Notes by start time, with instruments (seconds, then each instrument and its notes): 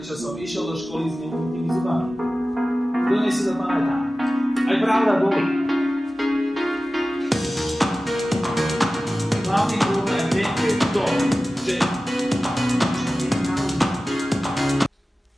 0.19 synth keys A#3 D#4 F4
0.57 synth keys A#3 D#4 G#4
0.94 synth keys A#3 D#4 F#4
1.32 synth keys A#3 B3 G#4
1.69 synth keys A#3 B3 F#4
2.19 synth keys A#3 B3 G#4
2.56 synth keys A#3 B3 G#4
2.94 synth keys A#3 B3 F4
3.06 synth keys B3 C#4 F#4
3.69 synth keys B3 C#4 D#4
4.19 synth keys B3 C#4 D#4
4.56 synth keys B3 C#4 F#4
4.94 synth keys B3 C#4 F#4
5.31 synth keys C#4 D#4 F4
5.69 synth keys C#4 D#4 F4
6.19 synth keys C#4 D#4 G#4
6.56 synth keys C#4 D#4 F4
6.94 synth keys C#4 D#4 F4
7.31 analog synth bass D#2, synth keys A#3 D#4 F#4 A#4, kick, closed hi-hat, crash, shaker
7.45 closed hi-hat, shaker
7.57 analog synth bass D#2, open hi-hat, shaker
7.69 closed hi-hat, shaker
7.81 analog synth bass C#2, kick, snare, clap, closed hi-hat, shaker
7.94 closed hi-hat, shaker
8.06 synth keys A#3 D#4 F#4 A#4, open hi-hat, shaker
8.19 closed hi-hat, shaker
8.32 kick, closed hi-hat, shaker
8.44 clap, closed hi-hat, shaker
8.57 analog synth bass D#2, synth keys A#3 D#4 F#4 A#4, open hi-hat, shaker
8.70 closed hi-hat, shaker
8.81 kick, snare, clap, closed hi-hat, shaker
8.94 synth keys A#3 D#4 F#4 A#4, closed hi-hat, shaker
9.07 analog synth bass A1, open hi-hat, shaker
9.20 closed hi-hat, shaker
9.31 analog synth bass G#1, synth keys B3 D#4 G#4 A#4, kick, closed hi-hat, shaker
9.45 closed hi-hat, shaker
9.57 analog synth bass G#1, open hi-hat, shaker
9.69 closed hi-hat, shaker
9.81 analog synth bass B1, kick, snare, clap, closed hi-hat, shaker
9.94 closed hi-hat, shaker
10.07 synth keys B3 D#4 G#4 A#4, open hi-hat, shaker
10.19 closed hi-hat, shaker
10.32 kick, closed hi-hat, shaker
10.44 clap, closed hi-hat, shaker
10.57 analog synth bass G#1, synth keys B3 D#4 G#4 A#4, open hi-hat, shaker
10.69 closed hi-hat, shaker
10.81 analog synth bass G#2, kick, snare, clap, closed hi-hat, shaker
10.94 synth keys B3 D#4 G#4 A#4, closed hi-hat, shaker
11.07 analog synth bass B1, synth keys B3 C#4 F#4 B4, open hi-hat, shaker
11.19 analog synth bass C2, closed hi-hat, shaker
11.32 analog synth bass B1, kick, closed hi-hat, shaker
11.45 closed hi-hat, shaker
11.57 analog synth bass B1, open hi-hat, shaker
11.69 closed hi-hat, shaker
11.81 analog synth bass A#1, kick, snare, clap, closed hi-hat, shaker
11.94 closed hi-hat, shaker
12.07 synth keys B3 C#4 F#4 B4, open hi-hat, shaker
12.19 closed hi-hat, shaker
12.32 kick, closed hi-hat, shaker
12.44 clap, closed hi-hat, shaker
12.57 analog synth bass B1, synth keys B3 C#4 F#4 B4, open hi-hat, shaker
12.69 closed hi-hat, shaker
12.81 kick, snare, clap, closed hi-hat, shaker
12.94 synth keys B3 C#4 F#4 B4, closed hi-hat, shaker
13.07 analog synth bass D2, open hi-hat, shaker
13.20 closed hi-hat, shaker
13.31 analog synth bass C#2, synth keys C#4 D#4 F4 G#4, kick, closed hi-hat, shaker
13.45 closed hi-hat, shaker
13.57 analog synth bass C#2, open hi-hat, shaker
13.69 closed hi-hat, shaker
13.81 analog synth bass F2, kick, snare, clap, closed hi-hat, shaker
13.94 closed hi-hat, shaker
14.07 synth keys C#4 D#4 F4 G#4, open hi-hat, shaker
14.19 closed hi-hat, shaker
14.32 kick, closed hi-hat, shaker
14.44 clap, closed hi-hat, shaker
14.56 analog synth bass C#2, synth keys C#4 D#4 F4 G#4, open hi-hat, shaker
14.69 closed hi-hat, shaker
14.81 analog synth bass C#3, kick, snare, clap, closed hi-hat, shaker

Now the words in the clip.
čo som išiel do školy s neumytými zubami. Dnes si to pamätá. Aj pravda boli. Hlavný problém hriechu je v tom, že, že nie je pravdivý